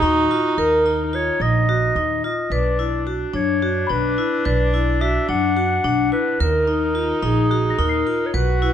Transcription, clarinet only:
0.02 0.60 F#4 medium
0.58 1.16 A#4 medium
1.15 1.43 C#5 medium
1.42 2.25 D#5 loud
2.25 2.54 D#5 medium
2.53 3.09 D5 medium
3.34 3.92 C#5 medium
3.90 4.47 B4 medium
4.45 5.03 D5 medium
5.02 5.28 E5 medium
5.29 6.08 F#5 medium
6.12 6.42 B4 medium
6.40 7.23 A#4 loud
7.24 7.80 G#4 medium
7.79 8.27 A#4 medium
8.26 8.36 C#5 soft
8.34 8.74 B4 medium

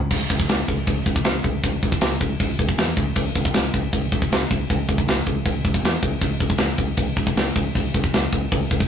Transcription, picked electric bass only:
0.11 0.23 C#2 medium
0.30 0.42 C#2 medium
0.48 0.61 C#2 medium
0.68 0.80 C#2 medium
0.88 1.00 C#2 medium
1.06 1.19 C#2 medium
1.24 1.37 C#2 medium
1.45 1.57 C#2 medium
1.64 1.76 C#2 loud
1.83 1.95 C#2 medium
2.02 2.14 C#2 medium
2.21 2.33 C#2 medium
2.40 2.52 C#2 medium
2.60 2.72 C#2 medium
2.78 2.90 E2 medium
2.98 3.10 C#2 medium
3.16 3.28 C#2 loud
3.36 3.48 C#2 medium
3.55 3.67 C#2 medium
3.74 3.86 C#2 medium
3.93 4.05 C#2 medium
4.13 4.24 C#2 medium
4.31 4.43 C#2 medium
4.51 4.63 C#2 medium
4.71 4.82 C#2 medium
4.89 5.01 C#2 medium
5.07 5.19 C#2 medium
5.27 5.39 C#2 medium
5.46 5.58 C#2 medium
5.65 5.77 C#2 medium
5.83 5.95 E2 medium
6.03 6.15 C#2 medium
6.22 6.34 C#2 loud
6.41 6.53 C#2 medium
6.58 6.71 C#2 medium
6.79 6.91 C#2 medium
6.97 7.10 C#2 medium
7.17 7.29 C#2 medium
7.36 7.48 C#2 medium
7.57 7.68 C#2 medium
7.75 7.87 C#2 medium
7.94 8.06 C#2 medium
8.13 8.25 C#2 medium
8.33 8.45 C#2 medium
8.52 8.64 C#2 medium
8.72 8.83 C#2 medium

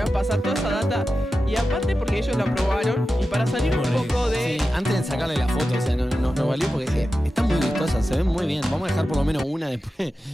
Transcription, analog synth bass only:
0.00 0.14 G1 loud
0.32 0.40 G2 loud
0.44 0.52 G2 medium
0.57 0.73 G1 loud
0.82 0.90 G2 loud
0.95 1.03 G2 loud
1.07 1.24 G1 loud
1.32 1.49 G2 loud
1.58 1.74 G1 loud
1.83 1.99 G2 loud
2.08 2.24 B1 loud
2.33 2.41 B2 loud
2.46 2.54 B2 loud
2.58 2.75 B1 loud
2.84 2.92 B2 loud
2.96 3.04 B2 loud
3.09 3.25 B1 loud
3.34 3.50 B2 loud
3.59 3.76 B1 loud
3.84 4.01 B2 loud
4.10 4.18 B1 loud
4.22 4.30 B1 loud
4.35 4.51 B2 loud
4.60 4.76 B1 loud
4.85 5.02 B2 loud
5.10 5.27 B1 loud
5.36 5.44 B2 loud
5.48 5.56 B2 loud
5.61 5.88 B2 loud
5.86 6.03 C#2 medium
6.11 6.20 D2 loud
6.24 6.32 D2 loud
6.36 6.53 D3 loud
6.62 6.78 D2 loud
6.87 7.04 D3 loud
7.12 7.28 D2 loud
7.37 7.46 D3 loud
7.50 7.58 D3 loud
7.62 7.79 D3 loud
7.88 8.12 G1 loud
8.26 8.34 G1 loud
8.38 8.54 G2 loud
8.63 8.80 G1 loud
8.89 9.05 G2 loud
9.14 9.30 G1 loud
9.39 9.44 G2 medium

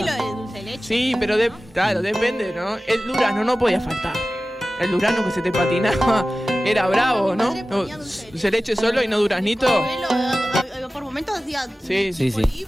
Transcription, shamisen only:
0.00 0.17 B3 medium
0.19 1.14 C4 medium
1.14 2.15 B3 medium
2.15 3.16 A3 medium
3.18 3.66 C4 medium
3.68 4.62 B3 medium
5.08 6.01 A3 medium
6.01 6.47 C4 medium
6.48 6.92 B3 medium
6.94 7.39 C4 medium
7.39 8.32 B3 medium
8.78 9.67 A3 medium
9.66 10.10 C4 medium
10.10 10.55 B3 medium
10.57 10.62 C4 loud

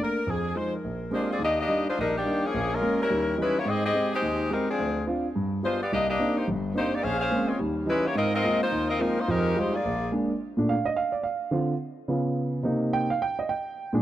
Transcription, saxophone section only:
0.03 0.29 A#4 medium
0.29 0.56 G#4 medium
0.56 0.73 C5 medium
0.73 1.29 A#4 medium
1.13 1.28 G#3 medium
1.13 1.29 D4 medium
1.13 1.29 F4 medium
1.13 1.29 C5 medium
1.31 1.40 C4 medium
1.31 1.40 F4 medium
1.31 1.40 G#4 medium
1.31 1.40 D5 medium
1.43 1.58 A#3 medium
1.43 1.58 D4 medium
1.43 1.58 G4 medium
1.43 1.58 D#5 loud
1.60 1.85 A#3 medium
1.60 1.85 D4 medium
1.60 1.85 G4 medium
1.60 1.85 D#5 loud
1.89 1.98 G#3 medium
1.89 1.98 D4 medium
1.89 1.98 F4 medium
1.89 1.98 C5 medium
1.99 2.14 G3 medium
1.99 2.14 D4 medium
1.99 2.14 D#4 medium
1.99 2.14 A#4 medium
2.17 2.44 D#3 medium
2.17 2.44 A#3 medium
2.17 2.43 D4 medium
2.17 2.43 G4 loud
2.46 2.72 F3 medium
2.46 2.72 A#3 medium
2.46 2.72 C#4 medium
2.46 2.72 G#4 medium
2.74 3.00 G#3 medium
2.74 3.00 C#4 medium
2.74 3.00 F4 medium
2.74 3.00 A#4 medium
3.02 3.36 G3 medium
3.02 3.36 C#4 medium
3.02 3.36 E4 medium
3.02 3.36 A#4 medium
3.41 3.56 G#3 medium
3.41 3.56 C#4 medium
3.41 3.56 E4 medium
3.41 3.56 B4 medium
3.58 3.67 A#3 medium
3.58 3.67 E4 medium
3.58 3.67 G4 medium
3.58 3.67 C#5 medium
3.68 3.84 C4 medium
3.68 3.84 G4 medium
3.68 3.84 G#4 medium
3.68 3.84 D#5 loud
3.85 4.10 C4 medium
3.85 4.10 G4 medium
3.85 4.10 G#4 medium
3.85 4.10 D#5 loud
4.14 4.49 G#3 medium
4.14 4.49 D#4 medium
4.14 4.49 G4 medium
4.14 4.49 C5 medium
4.52 4.68 G3 medium
4.52 4.68 C4 medium
4.52 4.68 D#4 medium
4.52 4.68 A#4 medium
4.69 5.05 F3 medium
4.69 5.05 C4 medium
4.69 5.04 D4 medium
4.69 5.04 G#4 medium
5.64 5.79 G#3 medium
5.64 5.79 D4 medium
5.64 5.79 F4 medium
5.64 5.79 C5 medium
5.82 5.91 B3 medium
5.82 5.91 F4 medium
5.82 5.91 G4 medium
5.82 5.91 D5 medium
5.93 6.08 A#3 medium
5.93 6.08 D4 medium
5.93 6.08 G4 medium
5.93 6.07 D#5 loud
6.09 6.34 A#3 medium
6.09 6.34 D4 loud
6.09 6.34 G4 medium
6.09 6.34 D#5 medium
6.37 6.47 A#3 medium
6.37 6.47 D#4 medium
6.37 6.47 G4 medium
6.37 6.47 C5 medium
6.77 6.92 A#3 medium
6.77 6.92 D#4 medium
6.77 6.92 G4 medium
6.77 6.92 C5 medium
6.94 7.03 A#3 medium
6.94 7.04 D#4 medium
6.94 7.04 G4 medium
6.94 7.03 D5 medium
7.03 7.18 C#4 medium
7.03 7.18 G#4 loud
7.03 7.19 C5 medium
7.03 7.19 F5 loud
7.19 7.46 C#4 medium
7.19 7.46 G#4 medium
7.19 7.46 C5 medium
7.19 7.46 F5 loud
7.48 7.59 G#3 medium
7.48 7.59 C4 medium
7.48 7.59 F4 medium
7.48 7.59 C#5 medium
7.89 8.04 G#3 medium
7.89 8.04 C#4 medium
7.89 8.04 E4 medium
7.89 8.04 B4 medium
8.07 8.16 A#3 medium
8.07 8.16 E4 medium
8.07 8.16 G4 medium
8.07 8.16 C#5 medium
8.17 8.32 C4 medium
8.17 8.32 F4 medium
8.17 8.32 A#4 loud
8.17 8.32 D#5 loud
8.35 8.60 C4 medium
8.35 8.60 F4 loud
8.35 8.60 A#4 medium
8.35 8.60 D#5 loud
8.62 8.87 A#3 medium
8.62 8.88 D#4 medium
8.62 8.87 F4 medium
8.62 8.87 C5 loud
8.89 8.99 C4 medium
8.89 8.99 F4 medium
8.89 8.99 A#4 medium
8.89 8.99 D#5 medium
9.00 9.17 F3 medium
9.00 9.17 C4 medium
9.00 9.17 D#4 medium
9.00 9.17 A#4 medium
9.19 9.29 A#3 medium
9.19 9.28 D#4 medium
9.19 9.29 F4 medium
9.19 9.29 C5 medium
9.29 9.56 G#3 medium
9.29 9.56 D#4 medium
9.29 9.56 G4 medium
9.29 9.56 A#4 loud
9.58 9.74 G#3 medium
9.58 9.74 D#4 medium
9.58 9.74 G4 medium
9.58 9.74 C5 medium
9.74 10.12 A#3 medium
9.74 10.12 F4 medium
9.74 10.12 G#4 medium
9.74 10.12 D5 medium

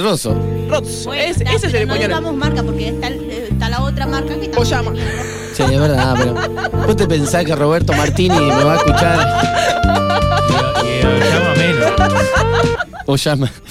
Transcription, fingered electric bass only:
0.29 1.33 G1 medium
1.36 1.62 G1 medium
1.63 2.40 G1 medium
2.43 3.47 C2 medium
3.51 3.76 C2 medium
3.78 4.55 C2 medium
4.58 5.62 G1 medium
5.66 5.91 G1 medium
5.92 6.69 G1 medium
6.74 7.77 G1 medium
7.80 8.06 G1 medium
8.07 8.84 G1 medium
8.88 9.65 G1 medium
9.68 muted fingered electric bass stroke soft
9.84 10.20 G2 medium
10.22 10.87 G1 medium
10.91 muted fingered electric bass stroke soft
11.03 11.94 G2 loud
11.98 12.23 G2 medium
12.37 12.76 G1 medium

